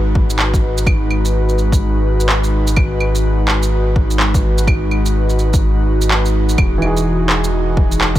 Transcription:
Already playing: sub bass G#1, analog synth pad G#3 D#4 F#4 B4
0.15 kick
0.30 shaker
0.39 clap
0.54 kick, shaker
0.78 shaker
0.87 kick, claves
1.11 claves
1.25 shaker
1.49 shaker
1.58 shaker
1.72 kick, shaker
2.20 shaker
2.29 clap
2.44 shaker
2.67 shaker
2.76 kick, claves
3.00 claves
3.15 shaker
3.48 clap
3.63 shaker
3.96 kick
4.10 shaker
4.20 clap
4.34 kick, shaker
4.58 shaker
4.67 kick, claves
4.91 claves
5.06 shaker
5.29 shaker
5.39 shaker
5.53 kick, shaker
6.01 shaker
6.11 clap
6.26 shaker
6.49 shaker
6.57 sub bass E1, analog synth pad E3 G#4, kick, claves
6.78 upright piano E3 D#4
6.82 upright piano F#4 G#4, claves
6.97 shaker
7.29 clap
7.44 shaker
7.77 kick
7.92 shaker
8.01 clap

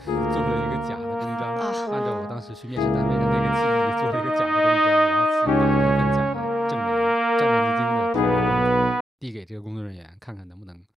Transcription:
0.07 tuba D2, trombone A#3, french horn F4, trumpet G#4, flugelhorn A#4
0.97 trombone A#3, flugelhorn A#4
1.87 trombone G#3, flugelhorn G#4
2.76 tuba C#2, trombone A#3, french horn E4, trumpet G#4, flugelhorn A#4
4.13 trombone D#4, flugelhorn D#5
5.46 tuba C#2, trombone C#4, french horn D#4, trumpet G4, flugelhorn C#5
6.34 trombone A#3, flugelhorn A#4
8.15 tuba B1, trombone B3, french horn D#4, trumpet G#4, flugelhorn B4

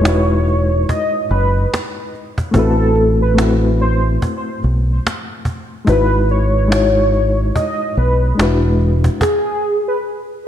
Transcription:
Already playing: fingered electric bass E1, reed electric piano D#4 E4 F#4 B4, soft synth lead C#5
0.00 reed electric piano G#3 D#4
0.05 reed electric piano E4 F#4 B4, cajon slap
0.47 cajon slap
0.89 soft synth lead D#5, cajon bass
1.29 fingered electric bass F#1, soft synth lead B4, cajon slap
1.74 cajon slap
2.14 cajon slap
2.38 cajon bass
2.51 fingered electric bass A1, reed electric piano A3 C4 E4, cajon bass
2.55 reed electric piano F#4 B4, soft synth lead A4
2.96 cajon slap
3.22 soft synth lead B4
3.35 reed electric piano A3 C4, cajon slap
3.39 reed electric piano E4 F#4 B4
3.80 soft synth lead C5, cajon slap
4.22 cajon bass
4.63 fingered electric bass B1, cajon slap
5.07 cajon slap
5.45 cajon bass
5.85 fingered electric bass G#1, reed electric piano G#3 D#4 E4, cajon bass
5.89 reed electric piano F#4 B4, soft synth lead B4
6.28 soft synth lead C#5, cajon slap
6.68 reed electric piano G#3 D#4, cajon slap
6.72 reed electric piano E4 F#4 C#5
7.14 cajon slap
7.55 soft synth lead D#5, cajon bass
7.95 fingered electric bass B1, soft synth lead B4, cajon slap
8.35 fingered electric bass E1, reed electric piano G#3 D4 E4
8.39 reed electric piano F#4 B4, cajon slap
8.80 cajon slap
9.04 cajon bass
9.21 soft synth lead G#4, cajon bass, cajon slap
9.88 soft synth lead B4

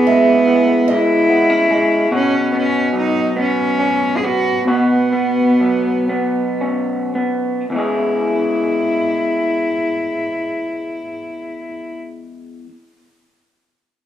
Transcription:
Already playing: clean electric guitar E2 C#4 G#4, cello B3
0.07 clean electric guitar G#3, steel-string acoustic guitar E5
0.48 clean electric guitar E3
0.88 clean electric guitar G#3, steel-string acoustic guitar D#5
0.92 cello E4
1.30 clean electric guitar B3
1.50 clean electric guitar C#4
1.71 clean electric guitar G#3
2.11 clean electric guitar B2 F#4, cello C#4
2.52 clean electric guitar B3
2.57 cello C#4
2.93 clean electric guitar F#3
2.98 cello D#4
3.36 clean electric guitar B3, cello C#4
3.79 clean electric guitar C#4
4.17 cello G#4
4.23 clean electric guitar B3, cello F#4
4.67 clean electric guitar B2 F#4, cello B3
5.13 clean electric guitar B3
5.60 clean electric guitar F#3
6.09 clean electric guitar B3
6.61 clean electric guitar C#4
7.15 clean electric guitar B3
7.70 clean electric guitar E2 E3, cello E4
7.75 clean electric guitar G#3 C#4 G#4

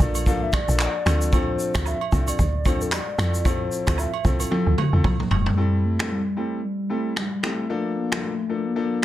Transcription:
Already playing: soft synth lead D5
0.00 log drum bass A#1, grand piano F3 A#3 D4 A4, kick, shaker
0.15 high agogo, shaker
0.26 log drum bass C2, grand piano F3 A#3 D4 A4, soft synth lead F5, kick, shaker
0.42 soft synth lead E5
0.53 soft synth lead D5, finger snap, kick, cross-stick, high agogo, shaker
0.68 log drum bass A#1, grand piano F3 A#3 D4 A4, shaker
0.79 soft synth lead D5, clap, high agogo, low woodblock, shaker
1.06 log drum bass D2, grand piano F3 C4 D4 A4, finger snap, cross-stick, high agogo, shaker
1.21 shaker
1.27 soft synth lead D5
1.32 grand piano F3 C4 D4 A4, soft synth lead C5, kick, high agogo, shaker
1.59 shaker
1.74 log drum bass D2, grand piano F3 C4 A4, finger snap, kick, cross-stick, high agogo, shaker
1.85 soft synth lead E5, low woodblock, shaker
2.01 high agogo
2.12 log drum bass C2, grand piano F3 C4 D4 A4, kick, shaker
2.21 soft synth lead E5
2.28 soft synth lead D5, high agogo, shaker
2.39 log drum bass D2, kick, shaker
2.55 soft synth lead D5
2.65 grand piano F3 C4 D4 A4, soft synth lead C5, kick, high agogo, shaker
2.81 log drum bass E2, soft synth lead A4, shaker
2.92 soft synth lead D5, finger snap, cross-stick, clap, high agogo, low woodblock, shaker
3.18 log drum bass F2, grand piano F3 C4 E4 A4, finger snap, cross-stick, high agogo, shaker
3.34 shaker
3.44 grand piano F3 C4 E4 A4, soft synth lead C5, kick, high agogo, shaker
3.72 shaker
3.87 log drum bass D2, grand piano F3 C4 E4 A4, finger snap, kick, cross-stick, high agogo, shaker
3.98 soft synth lead E5, low woodblock, shaker
4.14 high agogo
4.24 log drum bass C2, grand piano F3 C4 E4 A4, soft synth lead C5, kick, shaker
4.40 soft synth lead A4, high agogo, shaker
4.51 grand piano F3 C4 E4 A4, high tom
4.67 log drum bass D2
4.78 mid tom, high agogo
4.93 log drum bass E2, grand piano F3 C4 E4 A4
5.04 log drum bass C2, soft synth lead F3, kick, mid tom, high agogo, low woodblock
5.20 mid tom
5.31 log drum bass E1, soft synth lead G3, floor tom, high agogo
5.46 floor tom
5.57 grand piano G3 C4 E4 A4
5.85 soft synth lead A3
5.99 grand piano G3 C4 E4 A4, finger snap, cross-stick
6.12 soft synth lead G3
6.37 grand piano G3 C4 E4 A4, soft synth lead A3
6.64 soft synth lead G3
6.90 grand piano G3 C4 E4 A4, soft synth lead A3
7.16 soft synth lead G3, finger snap, cross-stick
7.43 grand piano G3 C4 E4 A4, soft synth lead A3, finger snap, cross-stick
7.69 grand piano F3 A#3 D4 A4
7.97 soft synth lead A#3
8.11 grand piano F3 A#3 D4 A4, finger snap, cross-stick
8.24 soft synth lead A3
8.49 grand piano F3 A#3 D4 A4
8.66 soft synth lead A#3
8.76 grand piano F3 A#3 D4 A4

